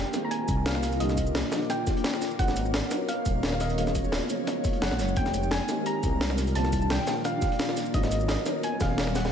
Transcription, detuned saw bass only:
0.48 0.99 C2 medium
1.01 1.34 C2 loud
1.35 1.43 C2 medium
2.39 2.73 G#1 loud
2.74 2.82 G#1 medium
3.26 3.77 D#1 medium
3.78 4.11 D#1 medium
4.13 4.21 D#1 medium
4.82 4.90 F#1 loud
4.91 5.01 A#1 medium
4.99 5.15 F#1 loud
5.17 5.50 F1 loud
5.51 5.60 F1 medium
6.03 6.54 C2 medium
6.56 6.89 C2 loud
6.90 6.98 C2 medium
7.94 8.28 G#1 loud
8.29 8.37 G#1 medium
8.81 9.32 D#1 medium

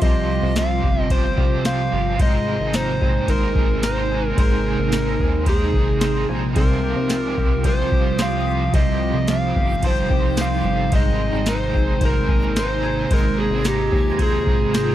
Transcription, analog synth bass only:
0.02 0.40 C2 loud
0.43 0.81 C2 loud
0.83 1.35 G1 medium
1.38 1.89 C2 medium
1.93 2.18 G1 medium
2.20 2.58 G#1 loud
2.60 2.99 G#1 loud
3.01 3.27 G#1 medium
3.28 4.33 G#1 loud
4.38 4.76 G#1 loud
4.79 5.18 G#1 loud
5.19 5.75 D#2 medium
5.74 6.26 G#1 loud
6.29 6.55 A#1 loud
6.56 6.95 C2 loud
6.96 7.35 C2 loud
7.38 7.64 C2 medium
7.64 8.70 C2 loud
8.73 9.13 C2 loud
9.14 9.53 C2 loud
9.56 10.08 G1 medium
10.10 10.62 C2 loud
10.64 10.90 G1 loud
10.92 11.31 G#1 loud
11.33 11.72 G#1 loud
11.74 12.00 G#1 medium
12.01 13.06 G#1 loud
13.11 13.49 G#1 loud
13.51 13.90 G#1 loud
13.92 14.48 D#2 medium
14.47 14.94 G#1 loud

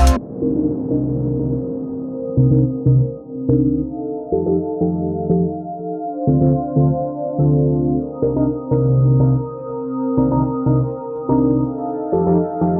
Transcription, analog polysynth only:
0.00 0.16 C4 medium
0.00 0.16 F4 medium
0.00 0.16 A4 loud
0.41 0.52 C3 medium
0.41 0.52 D4 medium
0.41 0.52 D#4 medium
0.41 0.52 A#4 medium
0.55 0.66 C3 medium
0.55 0.66 D4 medium
0.55 0.66 D#4 medium
0.55 0.66 A#4 medium
0.90 1.37 C3 medium
0.90 1.37 D4 medium
0.90 1.37 D#4 medium
0.90 1.37 A#4 medium
1.39 1.53 C3 medium
1.39 1.53 D4 medium
1.39 1.54 D#4 medium
1.39 1.54 A#4 medium
2.37 2.47 C3 medium
2.37 2.47 D4 medium
2.37 2.48 D#4 medium
2.37 2.48 A#4 medium
2.51 2.61 C3 medium
2.51 2.61 D4 medium
2.51 2.61 D#4 medium
2.51 2.61 A#4 loud
2.85 3.00 C3 medium
2.85 3.00 D4 medium
2.85 3.00 D#4 medium
2.85 3.00 A#4 medium
3.48 3.82 C3 medium
3.48 3.82 D4 medium
3.48 3.82 D#4 medium
3.48 3.82 A#4 medium
4.32 4.42 F3 medium
4.32 4.43 D#4 medium
4.32 4.43 G4 medium
4.32 4.43 A4 medium
4.46 4.56 F3 medium
4.46 4.56 D#4 medium
4.46 4.57 G4 medium
4.46 4.57 A4 medium
4.80 5.27 F3 medium
4.80 5.27 D#4 medium
4.80 5.27 G4 medium
4.80 5.27 A4 medium
5.29 5.44 F3 medium
5.29 5.44 D#4 medium
5.29 5.44 G4 medium
5.29 5.44 A4 medium
6.27 6.38 D3 medium
6.27 6.38 C4 medium
6.27 6.38 F4 medium
6.27 6.38 A4 medium
6.41 6.51 D3 medium
6.41 6.52 C4 medium
6.41 6.52 F4 medium
6.41 6.52 A4 loud
6.75 6.90 D3 medium
6.75 6.90 C4 medium
6.75 6.90 F4 medium
6.75 6.90 A4 medium
7.38 7.96 D3 medium
7.38 7.96 C4 medium
7.38 7.97 F4 medium
7.38 7.97 A4 medium
8.22 8.33 C3 medium
8.22 8.33 D4 medium
8.22 8.33 D#4 medium
8.22 8.33 A#4 medium
8.36 8.47 C3 medium
8.36 8.47 D4 medium
8.36 8.47 D#4 medium
8.36 8.47 A#4 medium
8.71 9.17 C3 medium
8.71 9.17 D4 medium
8.71 9.17 D#4 medium
8.71 9.17 A#4 medium
9.19 9.34 C3 medium
9.19 9.34 D4 medium
9.19 9.34 D#4 medium
9.19 9.34 A#4 medium
10.17 10.28 C3 medium
10.17 10.28 D4 medium
10.17 10.28 D#4 medium
10.17 10.28 A#4 medium
10.31 10.42 C3 medium
10.31 10.42 D4 medium
10.31 10.42 D#4 medium
10.31 10.42 A#4 loud
10.66 10.80 C3 medium
10.66 10.80 D4 medium
10.66 10.80 D#4 medium
10.66 10.80 A#4 medium
11.29 11.62 C3 medium
11.29 11.62 D4 medium
11.29 11.62 D#4 medium
11.29 11.62 A#4 medium
12.12 12.23 F3 medium
12.12 12.23 D#4 medium
12.12 12.23 G4 medium
12.12 12.23 A4 medium
12.26 12.37 F3 medium
12.26 12.37 D#4 medium
12.26 12.37 G4 medium
12.26 12.37 A4 medium
12.61 12.79 F3 medium
12.61 12.79 D#4 medium
12.61 12.79 G4 medium
12.61 12.79 A4 medium

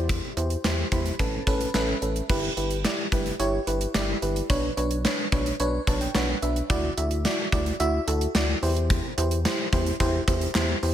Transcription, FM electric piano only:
0.00 0.26 E4 medium
0.00 0.26 G4 medium
0.00 0.26 C5 medium
0.37 0.58 E4 medium
0.37 0.58 G4 medium
0.37 0.58 C5 medium
0.64 0.85 E4 medium
0.64 0.85 G4 medium
0.64 0.85 C5 medium
0.92 1.13 E4 medium
0.92 1.13 G4 medium
0.92 1.13 C5 medium
0.92 1.18 B5 medium
1.19 1.40 C#4 medium
1.19 1.40 A4 medium
1.19 1.40 B4 medium
1.19 1.71 A5 medium
1.47 1.68 C#4 loud
1.47 1.68 A4 medium
1.47 1.68 B4 loud
1.74 1.95 C#4 loud
1.74 1.95 A4 loud
1.74 1.95 B4 loud
1.74 2.26 E5 medium
2.02 2.23 C#4 medium
2.02 2.23 A4 medium
2.02 2.23 B4 medium
2.29 2.50 E4 loud
2.29 2.50 G4 loud
2.29 2.50 B4 loud
2.57 2.78 E4 medium
2.57 2.78 G4 medium
2.57 2.78 B4 medium
2.85 3.06 E4 medium
2.85 3.06 G4 medium
2.85 3.06 D5 medium
3.12 3.33 E4 medium
3.12 3.33 G4 medium
3.12 3.33 B4 medium
3.40 3.61 E4 loud
3.40 3.61 G4 loud
3.40 3.61 C#5 loud
3.67 3.88 E4 medium
3.67 3.88 G4 medium
3.67 3.88 B4 medium
3.95 4.16 E4 medium
3.95 4.16 G4 medium
3.95 4.16 D5 medium
4.22 4.43 E4 medium
4.22 4.43 G4 medium
4.22 4.43 B4 medium
4.50 4.71 D4 loud
4.50 4.71 B4 loud
4.50 4.71 C#5 loud
4.77 4.98 D4 medium
4.77 4.98 B4 medium
4.77 4.98 C#5 medium
5.05 5.26 D4 medium
5.05 5.26 B4 medium
5.05 5.26 C#5 medium
5.32 5.53 D4 medium
5.32 5.53 B4 medium
5.32 5.53 C#5 loud
5.60 5.81 D4 loud
5.60 5.81 B4 loud
5.60 5.81 C#5 loud
5.87 6.08 D4 medium
5.87 6.08 B4 medium
5.87 6.08 C#5 medium
5.87 6.00 A5 medium
6.01 6.14 G5 medium
6.15 6.36 D4 medium
6.15 6.36 B4 medium
6.15 6.36 C#5 loud
6.15 6.40 F#5 medium
6.42 6.63 D4 medium
6.42 6.63 B4 medium
6.42 6.63 E5 medium
6.70 6.91 E4 loud
6.70 6.91 F#4 loud
6.70 6.91 D5 loud
6.97 7.18 E4 medium
6.97 7.18 F#4 medium
6.97 7.18 E5 medium
7.25 7.46 E4 medium
7.25 7.46 F#4 medium
7.25 7.46 D5 medium
7.53 7.73 E4 medium
7.53 7.73 F#4 medium
7.53 7.73 D5 loud
7.80 8.01 E4 loud
7.80 8.01 F#4 loud
7.80 8.01 E5 loud
8.07 8.28 E4 medium
8.07 8.28 F#4 medium
8.07 8.28 A4 medium
8.35 8.56 E4 medium
8.35 8.56 F#4 medium
8.35 8.56 D5 medium
8.63 9.07 E4 medium
8.63 9.07 G4 medium
8.63 9.07 C5 loud
9.18 9.39 E4 medium
9.18 9.39 G4 medium
9.18 9.39 C5 medium
9.45 9.66 E4 medium
9.45 9.66 G4 medium
9.45 9.66 C5 medium
9.73 9.94 E4 medium
9.73 9.94 G4 medium
9.73 9.94 C5 loud
10.00 10.21 E4 loud
10.00 10.21 G4 loud
10.00 10.21 C5 loud
10.28 10.49 E4 medium
10.28 10.49 G4 medium
10.28 10.49 C5 medium
10.55 10.76 E4 medium
10.55 10.76 G4 medium
10.55 10.76 C5 loud
10.83 10.94 E4 medium
10.83 10.94 G4 medium
10.83 10.94 C5 medium

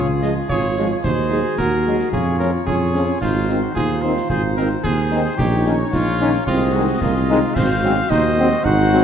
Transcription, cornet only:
0.22 0.34 D#5 medium
0.49 0.87 C#5 loud
0.91 0.97 C#5 medium
1.04 1.54 C5 loud
1.58 2.09 A#4 loud
2.12 2.38 G#4 loud
2.39 2.52 A#4 loud
2.67 3.17 G#4 loud
3.21 3.64 F4 loud
3.63 3.74 F#4 medium
3.75 4.04 G#4 loud
4.02 4.29 C5 loud
4.29 4.42 G#4 loud
4.56 4.69 A#4 loud
4.83 5.22 G#4 loud
5.25 5.37 G#4 loud
5.37 5.71 G4 loud
5.92 6.43 F4 loud
6.47 6.75 F4 loud
6.73 7.02 F#4 loud
7.01 7.57 F4 loud
7.55 8.11 F5 loud
8.10 8.66 D#5 loud
8.64 9.04 F#5 loud

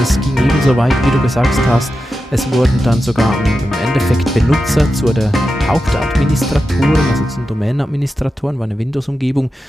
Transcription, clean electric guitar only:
0.37 0.50 D#4 medium
0.37 0.49 F4 medium
0.37 0.48 A#4 medium
0.49 0.69 D#4 loud
0.49 0.68 F4 loud
0.49 0.68 A#4 loud
0.90 1.02 D#4 loud
0.90 1.02 F4 loud
0.90 1.01 A#4 loud
1.03 1.23 D#4 loud
1.03 1.22 F4 loud
1.03 1.22 C5 loud
1.44 1.56 D#4 loud
1.44 1.56 F4 loud
1.44 1.55 C5 loud
1.56 1.76 D#4 loud
1.56 1.75 F4 medium
1.56 1.75 C5 loud
3.18 3.32 D#4 medium
3.18 3.31 F4 medium
3.18 3.32 C5 medium
3.32 3.52 D#4 medium
3.32 3.52 F4 medium
3.32 3.51 A#4 medium
3.71 3.86 D#4 medium
3.71 3.85 F4 medium
3.71 3.84 A#4 medium
3.85 4.06 D#4 medium
3.85 4.06 F4 medium
3.85 4.05 A#4 medium
4.52 4.73 D#4 medium
4.52 4.73 F4 loud
4.52 4.74 A#4 loud
5.34 5.48 D#4 medium
5.34 5.47 F4 medium
5.34 5.48 C5 medium
5.48 5.68 D#4 medium
5.48 5.67 F4 medium
5.48 5.67 A#4 medium
5.87 6.02 D#4 medium
5.87 6.01 F4 medium
5.87 6.00 A#4 medium
6.02 6.22 D#4 medium
6.02 6.21 F4 medium
6.02 6.21 A#4 medium
6.82 6.94 D#4 medium
6.82 6.95 F4 medium
6.82 6.95 A#4 medium
6.95 7.12 D#4 medium
6.95 7.13 F4 medium
6.95 7.13 A#4 loud

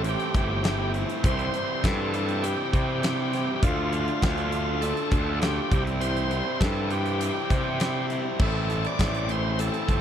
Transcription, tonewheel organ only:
0.09 0.35 G4 medium
0.37 0.92 G4 medium
1.25 1.86 C5 loud
1.84 2.46 A4 loud
2.43 2.71 G4 medium
2.72 3.01 G4 medium
3.02 3.55 G4 medium
3.56 3.63 G4 medium
3.63 4.86 F4 loud
4.81 5.11 A4 medium
5.12 5.40 A4 medium
5.42 5.84 G4 medium
6.00 6.62 C5 loud
6.60 6.91 A4 medium
6.91 8.06 G4 medium
8.42 8.87 A4 medium
8.87 9.32 D5 loud
9.31 9.61 C5 medium
9.59 10.00 A4 medium

